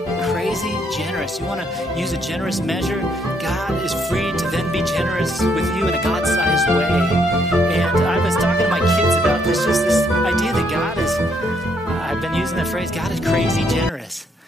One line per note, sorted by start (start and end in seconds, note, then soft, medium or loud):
0.06 0.11 F1 medium
0.06 0.10 F2 medium
0.06 0.11 G4 medium
0.06 0.49 A4 medium
0.06 0.50 B4 medium
0.06 0.27 F5 medium
0.17 0.22 F2 soft
0.17 0.22 F4 soft
0.28 0.33 F1 soft
0.28 0.32 F2 soft
0.28 0.33 D4 soft
0.28 0.50 A5 medium
0.39 0.43 F2 medium
0.39 0.45 G4 medium
0.49 0.55 E1 soft
0.49 0.54 E2 soft
0.49 0.55 E4 soft
0.49 1.41 G4 medium
0.49 0.95 C5 soft
0.49 0.83 C6 medium
0.61 0.65 E2 soft
0.61 0.67 C4 soft
0.72 0.77 E1 medium
0.72 0.76 E2 medium
0.72 0.78 G4 medium
0.83 0.95 B5 medium
0.94 0.99 G1 soft
0.94 0.99 G2 soft
0.94 1.01 D4 soft
0.94 1.42 B4 soft
0.94 1.17 G5 medium
1.06 1.11 G2 medium
1.06 1.12 G4 medium
1.17 1.22 G1 soft
1.17 1.22 G2 soft
1.17 1.23 F4 soft
1.17 1.40 E5 medium
1.39 1.45 C2 medium
1.39 1.48 C3 soft
1.39 1.46 C3 soft
1.39 1.46 G4 soft
1.39 2.57 C5 medium
1.39 2.57 C5 soft
1.39 1.86 F5 medium
1.49 1.56 C3 soft
1.49 1.57 C3 soft
1.53 1.64 C3 soft
1.53 1.58 E4 soft
1.64 1.69 C2 soft
1.64 1.69 C3 soft
1.64 1.72 C3 soft
1.64 1.69 C4 soft
1.73 1.80 C3 soft
1.73 1.81 C3 medium
1.73 1.81 G4 soft
1.81 1.88 C3 soft
1.87 1.92 C2 soft
1.87 2.31 C3 soft
1.87 1.96 C3 soft
1.87 1.93 E4 soft
1.87 2.34 E5 soft
1.97 2.03 C3 soft
1.97 2.05 C4 soft
2.05 2.12 C3 soft
2.10 2.15 C2 medium
2.10 2.20 C3 soft
2.10 2.16 G4 medium
2.21 2.27 C3 medium
2.28 2.35 C3 soft
2.34 2.38 C2 soft
2.34 2.43 C3 medium
2.34 2.69 G3 medium
2.34 2.39 C4 soft
2.45 2.51 C3 medium
2.45 2.51 G4 soft
2.53 2.60 C3 medium
2.58 2.62 C2 soft
2.58 2.68 C3 medium
2.58 2.63 E4 soft
2.69 2.76 C3 medium
2.69 2.80 F3 soft
2.80 2.88 C2 medium
2.80 2.89 C2 medium
2.80 2.89 E3 medium
2.80 3.27 G4 medium
2.80 2.89 G4 medium
2.80 3.22 G4 medium
2.80 2.88 C6 soft
3.02 3.11 C2 medium
3.02 3.11 E3 soft
3.02 3.10 G4 soft
3.02 3.10 C6 soft
3.24 3.33 C2 medium
3.24 3.32 E3 soft
3.24 3.32 G4 medium
3.24 3.57 D5 medium
3.24 3.60 D5 medium
3.24 3.32 C6 medium
3.46 3.55 C2 medium
3.46 3.54 E3 soft
3.46 3.54 G4 soft
3.46 3.55 C6 soft
3.57 3.68 C5 soft
3.57 3.71 C5 medium
3.68 3.76 C2 medium
3.68 3.76 E3 medium
3.68 3.76 G4 medium
3.68 4.11 E5 medium
3.68 4.12 E5 medium
3.68 3.76 C6 soft
3.90 3.98 C2 medium
3.90 3.98 E3 soft
3.90 3.98 G4 soft
3.90 3.98 C6 soft
4.11 4.19 E1 medium
4.11 4.20 E2 medium
4.11 4.72 E2 medium
4.11 4.19 E3 medium
4.11 4.19 G4 medium
4.11 4.44 D5 medium
4.11 4.43 D5 medium
4.11 4.19 C6 medium
4.33 4.41 E1 medium
4.33 4.41 E2 medium
4.33 4.42 E3 soft
4.33 4.42 G4 soft
4.33 4.41 C6 soft
4.44 4.55 C5 medium
4.44 4.49 C5 medium
4.54 4.63 E1 medium
4.54 4.63 E2 medium
4.54 4.63 E3 medium
4.54 4.63 G4 soft
4.54 4.97 D5 medium
4.54 4.99 D5 medium
4.54 4.63 C6 medium
4.76 4.84 E1 medium
4.76 4.84 E2 medium
4.76 4.84 E3 soft
4.76 4.84 G4 soft
4.76 4.85 C6 soft
4.96 5.05 E1 medium
4.96 5.05 E2 medium
4.96 5.05 E3 medium
4.96 5.05 G4 medium
4.96 5.28 C5 medium
4.96 5.29 C5 medium
4.96 5.06 C6 soft
5.18 5.26 E1 medium
5.18 5.26 E2 medium
5.18 5.27 E3 medium
5.18 5.26 G4 medium
5.18 5.28 C6 soft
5.29 5.39 G4 medium
5.29 5.38 G4 medium
5.39 5.47 D2 medium
5.39 5.48 D2 medium
5.39 5.48 F3 medium
5.39 5.80 A4 medium
5.39 5.47 A4 medium
5.39 5.48 D6 medium
5.60 5.69 D2 medium
5.60 5.69 F3 medium
5.60 5.69 A4 medium
5.60 5.68 D6 medium
5.81 5.90 D2 medium
5.81 5.90 F3 medium
5.81 5.90 A4 medium
5.81 6.15 E5 loud
5.81 6.13 E5 medium
5.81 5.90 D6 medium
6.03 6.11 D2 medium
6.03 6.11 F3 medium
6.03 6.11 A4 medium
6.03 6.11 D6 medium
6.13 6.24 D5 medium
6.13 6.25 D5 medium
6.24 6.32 D2 medium
6.24 6.33 D2 medium
6.24 6.32 F3 medium
6.24 6.33 A4 medium
6.24 6.69 G5 loud
6.24 6.67 G5 medium
6.24 6.32 D6 medium
6.46 6.54 D2 medium
6.46 6.54 F3 medium
6.46 6.54 A4 medium
6.46 6.54 D6 medium
6.67 6.75 F1 medium
6.67 6.75 F2 medium
6.67 6.76 F3 medium
6.67 6.75 A4 medium
6.67 6.99 F5 loud
6.67 6.99 F5 medium
6.67 6.76 D6 medium
6.89 6.97 F1 medium
6.89 6.97 F2 medium
6.89 6.97 F3 medium
6.89 6.97 A4 medium
6.89 6.97 D6 medium
6.99 7.09 E5 medium
6.99 7.05 E5 loud
7.10 7.18 F1 medium
7.10 7.18 F2 medium
7.10 7.18 F3 medium
7.10 7.18 A4 medium
7.10 7.52 F5 medium
7.10 7.54 F5 loud
7.10 7.18 D6 medium
7.31 7.39 F1 medium
7.31 7.40 F2 medium
7.31 7.39 F3 medium
7.31 7.40 A4 medium
7.31 7.40 D6 medium
7.52 7.60 F1 medium
7.52 7.61 F2 medium
7.52 7.61 F3 medium
7.52 7.61 A4 medium
7.52 7.86 D5 loud
7.52 7.84 D5 medium
7.52 7.61 D6 medium
7.73 7.82 F1 medium
7.73 7.81 F2 medium
7.73 7.81 F3 medium
7.73 7.81 A4 medium
7.73 7.82 D6 medium
7.85 7.94 B4 medium
7.85 7.95 B4 medium
7.94 8.03 F1 medium
7.94 8.03 F2 medium
7.94 8.02 F3 medium
7.94 8.02 A4 medium
7.94 8.39 A4 loud
7.94 8.37 A4 medium
7.94 8.03 C6 medium
8.16 8.24 F1 medium
8.16 8.25 F2 medium
8.16 8.24 F3 medium
8.16 8.24 A4 medium
8.16 8.25 C6 medium
8.37 8.46 F1 medium
8.37 8.46 F2 medium
8.37 8.45 F3 medium
8.37 8.46 A4 medium
8.37 8.73 D5 loud
8.37 8.70 D5 medium
8.37 8.46 C6 medium
8.59 8.68 F1 medium
8.59 8.68 F2 medium
8.59 8.67 F3 medium
8.59 8.67 A4 medium
8.59 8.68 C6 medium
8.70 8.81 C5 medium
8.70 8.82 C5 medium
8.80 8.89 F1 medium
8.80 8.89 F2 medium
8.80 8.88 F3 medium
8.80 8.88 A4 medium
8.80 9.26 E5 loud
8.80 9.24 E5 loud
8.80 8.90 C6 medium
9.02 9.11 F1 medium
9.02 9.11 F2 medium
9.02 9.10 F3 medium
9.02 9.11 A4 medium
9.02 9.11 C6 medium
9.23 9.32 D2 medium
9.23 9.31 F3 medium
9.23 9.31 B4 medium
9.23 9.56 D5 medium
9.23 9.57 D5 loud
9.23 9.32 D6 medium
9.45 9.53 D2 medium
9.45 9.54 D2 medium
9.45 9.53 F3 medium
9.45 9.54 B4 medium
9.45 9.53 D6 medium
9.56 9.67 C5 medium
9.56 9.66 C5 medium
9.67 9.75 D2 medium
9.67 9.75 F3 medium
9.67 9.75 B4 medium
9.67 10.09 D5 loud
9.67 10.10 D5 medium
9.67 9.76 D6 medium
9.88 9.97 D2 medium
9.88 9.96 F3 medium
9.88 9.96 B4 medium
9.88 9.97 D6 medium
10.10 10.18 D2 medium
10.10 10.19 D2 medium
10.10 10.18 F3 medium
10.10 10.18 B4 medium
10.10 10.42 B4 medium
10.10 10.19 D6 medium
10.32 10.40 D2 medium
10.32 10.40 F3 medium
10.32 10.40 B4 medium
10.32 10.40 D6 medium
10.43 10.54 G4 medium
10.43 10.48 G4 medium
10.53 10.62 E1 medium
10.53 10.62 E2 medium
10.53 10.62 E3 medium
10.53 10.85 G#4 medium
10.53 10.97 G#4 medium
10.53 10.62 B4 medium
10.53 10.61 D6 medium
10.75 10.83 E1 medium
10.75 10.83 E2 medium
10.75 10.83 E3 medium
10.75 10.83 B4 medium
10.75 10.83 D6 medium
10.97 11.06 E1 medium
10.97 11.05 E2 medium
10.97 11.05 E3 medium
10.97 11.05 B4 medium
10.97 11.30 D5 medium
10.97 11.06 D6 medium
11.18 11.27 E1 medium
11.18 11.26 E2 medium
11.18 11.27 E3 soft
11.18 11.27 B4 soft
11.18 11.26 D6 soft
11.30 11.41 C5 medium
11.30 11.43 C5 medium
11.41 11.49 F1 medium
11.41 11.49 F2 medium
11.41 11.49 A3 medium
11.41 11.49 A4 medium
11.41 11.78 B4 medium
11.41 11.75 B4 medium
11.41 11.49 C6 soft
11.63 11.72 F1 medium
11.63 11.72 F2 soft
11.63 11.71 A3 soft
11.63 11.71 A4 soft
11.63 11.72 C6 soft
11.76 11.87 A4 medium
11.76 11.89 A4 medium
11.86 11.95 E1 medium
11.86 11.95 E2 medium
11.86 11.94 A3 soft
11.86 13.03 E4 medium
11.86 13.01 E4 medium
11.86 11.95 A4 soft
11.86 11.95 C6 medium
12.10 12.19 E1 medium
12.10 12.18 E2 soft
12.10 12.18 A3 soft
12.10 12.18 A4 soft
12.10 12.18 C6 soft
12.33 12.42 E1 medium
12.33 12.41 E2 medium
12.33 12.55 C4 medium
12.33 12.41 C6 soft
12.56 12.65 E1 soft
12.56 12.64 E2 medium
12.56 12.80 A3 medium
12.56 12.65 C6 soft
12.79 12.88 E1 medium
12.79 12.87 E2 soft
12.79 13.02 G#3 medium
12.79 12.88 B5 soft
12.88 12.94 E2 soft
12.95 13.02 E2 soft
13.02 13.10 E1 medium
13.02 13.10 E2 soft
13.02 13.10 E2 medium
13.02 13.25 B3 medium
13.02 13.10 B5 soft
13.11 13.18 E2 medium
13.25 13.46 E1 medium
13.25 13.46 E2 medium
13.25 13.88 A2 medium
13.25 13.46 E4 medium
13.25 13.89 E4 medium
13.25 13.46 E5 medium
13.47 13.70 G1 medium
13.47 13.70 G2 medium
13.47 13.70 G4 medium
13.47 13.70 G5 medium
13.68 13.89 B1 medium
13.68 13.89 B2 medium
13.68 13.89 B4 medium
13.68 13.89 B5 medium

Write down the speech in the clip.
crazy generous. You want to use a generous measure? God is free to then be generous with you in a God sized way. And I was talking to my kids about this, just this idea that God is, I've been using the phrase, God is crazy generous.